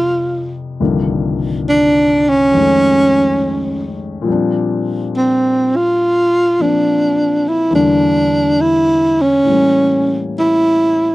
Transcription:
Already playing: F2 C3 F3 G3 C4 D4 F4 G4 A4
0.80 C2 G2 D3 D#3 F3 A#3
1.69 D4
2.29 C#4
2.52 F2 D#3 G#3
2.56 A3 C#4
4.22 A#2 F3
4.26 G3 C4
4.32 D4
5.17 C4
5.76 F4
6.59 F3 A#3 C4 D4
7.48 E4
7.71 E2 E3 G3 A#3
7.75 D3 D4
8.61 E4
9.22 C#4
9.43 A2 E3
9.50 G3 A#3
9.55 C#4
10.39 E4

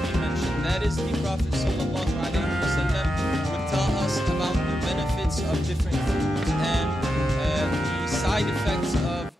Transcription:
Already playing: F2 C3 C5
0.02 snare, high conga, shekere
0.13 D#2 A#2 D#3 G3 A#3 C4 F4 G4 A#4, kick, closed hi-hat, low conga, shekere
0.30 high conga, shekere
0.42 A#1 A#2 D#3 A#3 C4 G4 A#4, snare, closed hi-hat, high conga, low conga, shekere
0.57 D3, shekere
0.69 kick, closed hi-hat, shekere
0.84 D#2 D#3, kick, shekere
0.97 D#3 A#3 C4 F4 G4 A#4, snare, open hi-hat, high conga, shekere
1.12 D3, snare, shekere
1.25 closed hi-hat, shekere
1.40 kick, high conga, shekere
1.52 A#1 C3 D#3 A#3 C4 G4 D#5, snare, closed hi-hat, shekere
1.67 G2 A#3 C4 F4 G4, kick, snare, shekere
1.79 D3 F5, closed hi-hat, high conga, shekere
1.95 snare, shekere
2.06 D#3 A#3 C4 G4 G5, kick, closed hi-hat, high conga, shekere
2.21 C4 G4, muted clean electric guitar stroke, snare, high conga, shekere
2.33 F2 D#3 F3 G3 G#3 C4 D#4 G4 F5, kick, closed hi-hat, low conga, shekere
2.50 snare, high conga, shekere
2.62 C2 D#3 G#3 C4 G4, snare, closed hi-hat, high conga, low conga, shekere
2.77 D3, shekere
2.89 D#3 D#5, kick, closed hi-hat, shekere
3.05 F2 D#3, kick, shekere
3.17 G#3 C4 D#4 G4 A#4, open hi-hat, high conga, shekere
3.33 D3, snare, closed hi-hat, shekere
3.44 D3 D5, closed hi-hat, shekere
3.59 high conga, shekere
3.71 C2 C3 D#3 G#3 C4 G4, snare, closed hi-hat, shekere
3.86 G#2 G#3 C4 D#4 F4 G4, kick, snare, closed hi-hat, shekere
3.98 C3 D3 C5, snare, closed hi-hat, high conga, shekere
4.13 snare, shekere
4.26 D#3 F3 G#3 C4 G4, kick, open hi-hat, high conga, shekere
4.40 C4 G4, snare, high conga, shekere
4.44 G#3
4.54 D#2 D#3 G3 A#3 C4 F4 G4 D#5, kick, closed hi-hat, low conga, shekere
4.69 high conga, shekere
4.81 A#1 D3 D#3 A#3 C4 G4 D5, snare, closed hi-hat, high conga, low conga, shekere
4.96 D3, shekere
5.09 kick, closed hi-hat, shekere
5.23 D#2 D#3, kick, shekere
5.36 D#3 A#3 C4 F4 G4, open hi-hat, high conga, shekere
5.52 D3, snare, low conga, shekere
5.64 snare, closed hi-hat, shekere
5.80 kick, high conga, shekere
5.92 A#1 C3 D#3 A#3 C4 G4, snare, closed hi-hat, shekere
5.97 G2
6.07 G2 A#3 C4 F4 G4, kick, snare, shekere
6.20 D3, closed hi-hat, high conga, shekere
6.35 snare, shekere
6.46 G#2 D#3 A#3 C4 G4 G#4, kick, closed hi-hat, shekere
6.62 A#3 C4 G4, snare, high conga, shekere
6.74 F2 D#3 G#3 C4 D#4 G4, muted clean electric guitar stroke, kick, closed hi-hat, low conga, shekere
6.90 shekere
7.01 C2 C3 D#3 G#3 C4 G4 C5, snare, closed hi-hat, high conga, low conga, shekere
7.17 D3, shekere
7.29 kick, closed hi-hat, shekere
7.44 F2 D#3, kick, shekere
7.55 A#2 D#3 G#3 C4 D#4 G4 A#4, open hi-hat, high conga, shekere
7.72 D3, snare, closed hi-hat, shekere
7.84 snare, closed hi-hat, shekere
8.00 high conga, shekere
8.11 C2 C3 D#3 G#3 C4 G4, snare, closed hi-hat, shekere
8.27 G#2 G#3 C4 D#4 G4, kick, snare, closed hi-hat, shekere
8.39 A#2 D3 A#4, closed hi-hat, high conga, shekere
8.55 snare, shekere
8.66 G#2 D#3 F3 G#3 C4 G4 G#4, kick, snare, open hi-hat, high conga, shekere
8.81 G#3 C4 G4, snare, high conga, shekere
8.94 D#2 G2 A#2 C3 D#3 A#3 C4 D#4 G4, kick, snare, low conga, shekere

